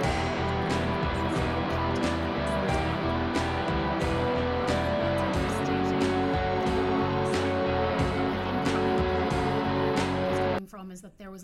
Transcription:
0.03 E1 E2 B2 E3 G3 B3 E4 G4 E5 D6, kick, open hi-hat, crash
0.37 E1 E3 G3 B3 E4
0.69 E1 E3 G3 B3 E4 G4, snare, open hi-hat
1.03 E1 E3 G3 B3 E4, kick
1.35 E1 E2 B2 E3 G3 B3 E4 B4, kick, open hi-hat
1.68 E1 E3 G3 B3 E4
2.02 E2 E3 G3 B3 E4 D5, snare, open hi-hat
2.35 D2 E3 G3 B3 E4
2.67 E1 E2 B2 E3 G3 B3 E4 G4 F#5, kick, open hi-hat
3.01 E1 E3 G3 B3 E4
3.34 E1 E3 G3 B3 E4 G4, snare, open hi-hat
3.68 D2 E3 G3 B3 E4, kick
4.01 E1 E2 B2 E3 G3 B3 E4 B4, kick, open hi-hat
4.34 E1 E3 G3 B3 E4, snare
4.66 E1 E3 G3 B3 E4 D5, snare, open hi-hat
5.00 F1 E3 G3 B3 E4
5.33 F#1 F#2 C#3 F#3 A3 C#4 F#4 A4 C#6, kick, open hi-hat
5.66 F#1 F#3 A3 C#4 F#4
5.98 F#1 F#3 A3 C#4 F#4, snare, open hi-hat
6.32 F#1 F#3 A3 C#4 F#4, kick
6.65 F#1 F#2 C#3 F#3 A3 C#4 F#4 A4, kick, open hi-hat
6.99 F#1 F#3 A3 C#4 F#4
7.32 F#2 F#3 A3 C#4 F#4 C#5, snare, open hi-hat
7.65 E1 F#3 A3 C#4 F#4
7.98 F#1 F#2 C#3 F#3 A3 C#4 F#4 B5, kick, open hi-hat
8.31 F#1 F#3 A3 C#4 F#4
8.64 F#1 F#3 A3 C#4 F#4, snare, open hi-hat
8.98 E2 F#3 A3 C#4 F#4, kick
9.16 snare
9.30 F#1 F#2 C#3 F#3 A3 C#4 F#4 A4, kick, open hi-hat
9.64 F#1 F#3 A3 C#4 F#4
9.96 F#1 F#3 A3 C#4 F#4 C#5, snare, open hi-hat
10.30 F#1 F#3 A3 C#4 F#4

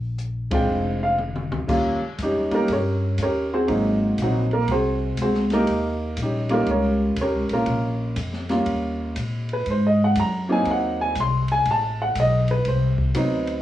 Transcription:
Already playing: A#1
0.19 closed hi-hat
0.51 G#3 C4 D4 F4 G5, kick, ride
0.69 F1
1.03 F5
1.19 mid tom
1.36 mid tom
1.51 D2, mid tom
1.68 D#2 G3 A#3 C#4 F4, kick, crash
2.02 muted upright bass stroke
2.18 F2 G4, kick, hi-hat pedal, ride
2.23 G3 C#4 D#4
2.35 D#2
2.51 C#2 G3 A#3 C#4 D#4 G4 A#4, ride
2.68 G2, kick, ride
2.73 C#4 G4 A#4 C#5
3.18 D#2, kick, hi-hat pedal, ride
3.22 C#4 G4 A#4 C#5
3.53 C4 F#4 G#4 C5
3.67 G#1 F#3 A#3 C4 D#4, kick, ride
4.18 A#1, kick, hi-hat pedal, ride
4.22 F#3 C4 D#4 F#4
4.51 A#3 A#4, ride
4.68 C2 F#4 G#4 C5, kick, ride
4.72 C4
5.17 C#2, kick, hi-hat pedal, ride
5.22 C4 F#4 G#4 C5
5.35 snare
5.50 A#3 D#4 G4 A#4, snare, ride
5.67 D#2, kick, ride
6.17 A#1, kick, hi-hat pedal, ride
6.22 G3 C#4 D#4 G4
6.49 G3 A#3 C#4 F4, ride
6.54 A#3 D#4 G4 A#4
6.67 C#2, kick, ride
6.71 C#4 G4 A#4 C#5
7.17 D#2, kick, hi-hat pedal, ride
7.22 C#4 G4 A#4 C#5
7.33 C#2
7.49 A#1 A#4, ride
7.54 A#3 C#4 F4
7.66 A#1, kick, ride
8.16 F2, kick, hi-hat pedal, ride
8.33 snare
8.49 G3 A#3 C#4 F4, snare, ride
8.66 D#2, kick, ride
9.16 A#2, kick, hi-hat pedal, ride
9.49 ride
9.53 B4
9.66 G#2, kick, ride
9.70 C5
9.87 D#5
10.04 F#5
10.15 F#2, kick, hi-hat pedal, ride
10.19 A#5
10.49 F#3 A#3 C4 D#4 G#5
10.65 D#2, kick, ride
10.71 F#5
11.01 G#5
11.15 C2, kick, hi-hat pedal, ride
11.20 C6
11.48 G#5, ride
11.65 A1, kick, ride
11.71 A5
12.02 F#5
12.15 B1, kick, hi-hat pedal, ride
12.20 D#5
12.48 B4, ride
12.65 C2 C5, kick, ride
12.98 kick
13.15 D2 F#3 B3 C4 D#4, hi-hat pedal, ride
13.47 ride

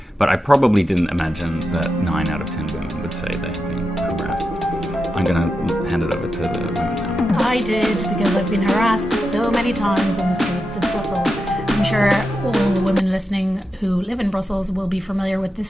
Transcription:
0.54 F3 G#3 C4 G4 C5, closed hi-hat
0.76 closed hi-hat
0.97 closed hi-hat
1.19 closed hi-hat
1.40 closed hi-hat
1.61 closed hi-hat
1.83 closed hi-hat
2.26 C#4 G#4 C#5, closed hi-hat
2.47 closed hi-hat
2.69 closed hi-hat
2.90 closed hi-hat
3.11 closed hi-hat
3.33 closed hi-hat
3.54 closed hi-hat
3.97 E3 G3 C4 G4 C5 E5, closed hi-hat
4.08 G4
4.19 G4, closed hi-hat
4.29 G5
4.40 G4, closed hi-hat
4.51 G4
4.61 G5, closed hi-hat
4.72 G4
4.83 G4, closed hi-hat
4.94 E5
5.04 G4, closed hi-hat
5.15 G4
5.26 C5, closed hi-hat
5.37 G4
5.47 G4
5.58 G4
5.69 F3 A#3 C#4 G#4 A#4, closed hi-hat
5.80 F4
5.90 F4, closed hi-hat
6.01 F4
6.11 C5, closed hi-hat
6.22 F4
6.33 F4, closed hi-hat
6.44 F5, closed hi-hat
6.54 F4, closed hi-hat
6.65 F4
6.76 F5, closed hi-hat
6.97 closed hi-hat
7.19 high tom
7.29 mid tom
7.40 F3 G#3 C4 G4 G#4 C5, snare, closed hi-hat
7.51 F4
7.61 F4, closed hi-hat
7.72 E5, closed hi-hat
7.83 F4, snare, closed hi-hat
7.94 F4
8.04 F5, closed hi-hat
8.15 F4
8.26 F4, snare, closed hi-hat
8.37 C5
8.47 F4, closed hi-hat
8.58 F4
8.69 A#4, snare, closed hi-hat
8.79 F4
8.90 F4
9.01 F4
9.11 C#3 G#3 F4 G#4, snare, closed hi-hat
9.22 C#4
9.33 C#4, closed hi-hat
9.44 C#4, closed hi-hat
9.54 C5, snare, closed hi-hat
9.65 C#4
9.76 C#4, closed hi-hat
9.87 E5
9.97 C#4, snare, closed hi-hat
10.08 C#4
10.19 F5, closed hi-hat
10.40 snare, closed hi-hat
10.83 C3 E3 G3 E4 G4 E5, snare, closed hi-hat
10.94 G4
11.04 G4, closed hi-hat
11.15 G5, closed hi-hat
11.26 G4, snare, closed hi-hat
11.37 G4
11.47 G5, closed hi-hat
11.58 G4
11.69 G4, snare, closed hi-hat
11.79 E5
11.90 G4, closed hi-hat
12.01 G4
12.11 C5, snare, closed hi-hat
12.22 G4
12.33 G4
12.44 G4
12.54 C#3 G#3 A#3 F4 G#4 A#4, snare, closed hi-hat
12.65 F4
12.76 F4, closed hi-hat
12.87 F4, closed hi-hat

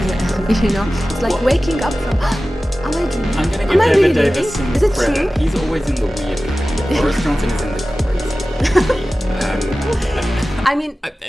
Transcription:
Already playing: F3 C4 G#4 F5
0.00 D#1
0.09 closed hi-hat
0.20 F1, closed hi-hat
0.29 D#1, closed hi-hat
0.49 F1
0.70 snare, closed hi-hat
0.90 F1
1.01 closed hi-hat
1.10 F1, closed hi-hat
1.30 open hi-hat
1.51 F1, kick, closed hi-hat
1.71 closed hi-hat
1.82 closed hi-hat
1.91 F1, closed hi-hat
2.11 kick
2.22 F1
2.32 snare, closed hi-hat
2.43 F1
2.63 kick, closed hi-hat
2.72 closed hi-hat
2.93 open hi-hat
3.13 closed hi-hat
3.24 D#1
3.33 closed hi-hat
3.44 F1, kick, closed hi-hat
3.53 D#1, closed hi-hat
3.74 F2
3.94 snare, closed hi-hat
4.25 closed hi-hat
4.34 closed hi-hat
4.55 D#1, open hi-hat
4.75 D#1 F#3 D#4 A#4 F#5, kick, closed hi-hat
4.95 closed hi-hat
5.06 closed hi-hat
5.16 D#1, closed hi-hat
5.36 kick
5.47 D#1
5.56 snare, closed hi-hat
5.67 D#1
5.87 kick, closed hi-hat
5.97 closed hi-hat
6.17 open hi-hat
6.37 closed hi-hat
6.48 C#2
6.57 closed hi-hat
6.68 D#1, closed hi-hat
6.78 C#2, closed hi-hat
6.98 D#1
7.18 snare, closed hi-hat
7.38 D#1
7.49 closed hi-hat
7.59 D#1, closed hi-hat
7.79 open hi-hat
7.99 D#1 G#4, kick, closed hi-hat
8.20 closed hi-hat
8.30 closed hi-hat
8.40 D#1, closed hi-hat
8.60 kick
8.71 D#1
8.80 snare, closed hi-hat
8.91 D#1
9.12 kick, closed hi-hat
9.21 closed hi-hat
9.41 open hi-hat
9.61 closed hi-hat
9.72 C#2
9.82 closed hi-hat
9.93 D#1, kick, closed hi-hat
10.02 C#2, closed hi-hat
10.22 A#1, open hi-hat
10.43 F#1, snare, closed hi-hat

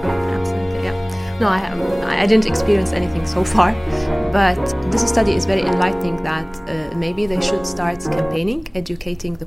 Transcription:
Already playing: F5
0.03 F#2 F#3 C#4 F4 A#4
0.08 G#4 A#4
1.79 F#3 C#4 F4
1.83 G#4 B4
1.91 C#5
2.47 D#2 D#3 F#3 A#3 F4
2.52 F#4 B4
2.60 C#5
3.87 D#3 A#3 F4
3.91 F#4 D#5
4.06 D#3 A#3 F4
4.10 F#4 D#5
4.24 C#2 C#3 G#3 B3
4.56 C#3 B3 D#4
4.61 F#4 C#5
4.91 C#2 C#3 G#3 B3 D#4 F4 A#4
4.96 F4 A#4
5.30 F2
5.62 F#3 C#4 F4
5.66 G#4 A#4
7.36 F#3 C#4 F4
7.40 G#4 C5
7.48 C#5
8.05 D#3 A#3 F4
8.10 F#4 C5
8.18 C#5

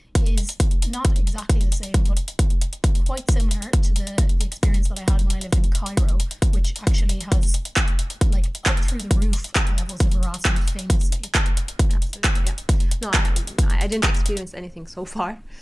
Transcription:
0.15 kick, closed hi-hat
0.26 closed hi-hat
0.38 closed hi-hat
0.49 closed hi-hat
0.60 kick, closed hi-hat
0.71 closed hi-hat
0.82 closed hi-hat
0.93 closed hi-hat
1.05 kick, closed hi-hat
1.16 closed hi-hat
1.27 closed hi-hat
1.38 closed hi-hat
1.49 kick, closed hi-hat
1.61 closed hi-hat
1.72 closed hi-hat
1.83 closed hi-hat
1.94 kick, closed hi-hat
2.05 closed hi-hat
2.17 closed hi-hat
2.28 closed hi-hat
2.39 kick, closed hi-hat
2.50 closed hi-hat
2.61 closed hi-hat
2.73 closed hi-hat
2.84 kick, closed hi-hat
2.95 closed hi-hat
3.06 closed hi-hat
3.17 closed hi-hat
3.29 kick, closed hi-hat
3.40 closed hi-hat
3.51 closed hi-hat
3.62 closed hi-hat
3.73 kick, closed hi-hat
3.85 closed hi-hat
3.96 closed hi-hat
4.07 closed hi-hat
4.18 kick, closed hi-hat
4.29 closed hi-hat
4.41 closed hi-hat
4.52 closed hi-hat
4.63 kick, closed hi-hat
4.74 closed hi-hat
4.85 closed hi-hat
4.96 closed hi-hat
5.08 kick, closed hi-hat
5.19 closed hi-hat
5.30 closed hi-hat
5.41 closed hi-hat
5.53 kick, closed hi-hat
5.64 closed hi-hat
5.75 closed hi-hat
5.86 closed hi-hat
5.97 kick, closed hi-hat
6.09 closed hi-hat
6.20 closed hi-hat
6.31 closed hi-hat
6.42 kick, closed hi-hat
6.53 closed hi-hat
6.64 closed hi-hat
6.76 closed hi-hat
6.87 kick, closed hi-hat
6.98 closed hi-hat
7.09 closed hi-hat
7.21 closed hi-hat
7.32 kick, closed hi-hat
7.43 closed hi-hat
7.54 closed hi-hat
7.65 closed hi-hat
7.76 kick, clap, closed hi-hat
7.88 closed hi-hat
7.99 closed hi-hat
8.10 closed hi-hat
8.21 kick, closed hi-hat
8.32 closed hi-hat
8.44 closed hi-hat
8.55 closed hi-hat
8.66 kick, clap, closed hi-hat
8.77 closed hi-hat
8.88 closed hi-hat
9.00 closed hi-hat
9.11 kick, closed hi-hat
9.22 closed hi-hat
9.33 closed hi-hat
9.44 closed hi-hat
9.55 kick, clap, closed hi-hat
9.67 closed hi-hat
9.78 closed hi-hat
9.89 closed hi-hat
10.00 kick, closed hi-hat
10.11 closed hi-hat
10.23 closed hi-hat
10.34 closed hi-hat
10.45 kick, clap, closed hi-hat
10.56 closed hi-hat
10.68 closed hi-hat
10.79 closed hi-hat
10.90 kick, closed hi-hat
11.01 closed hi-hat
11.12 closed hi-hat
11.23 closed hi-hat
11.35 kick, clap, closed hi-hat
11.46 closed hi-hat
11.57 closed hi-hat
11.68 closed hi-hat
11.79 kick, closed hi-hat
11.91 closed hi-hat
12.02 closed hi-hat
12.13 closed hi-hat
12.24 kick, clap, closed hi-hat
12.35 closed hi-hat
12.47 closed hi-hat
12.58 closed hi-hat
12.69 kick, closed hi-hat
12.80 closed hi-hat
12.91 closed hi-hat
13.03 closed hi-hat
13.14 kick, clap, closed hi-hat
13.25 closed hi-hat
13.36 closed hi-hat
13.47 closed hi-hat
13.59 kick, closed hi-hat
13.70 closed hi-hat
13.81 closed hi-hat
13.92 closed hi-hat
14.03 kick, clap, closed hi-hat
14.14 closed hi-hat
14.26 closed hi-hat
14.37 closed hi-hat

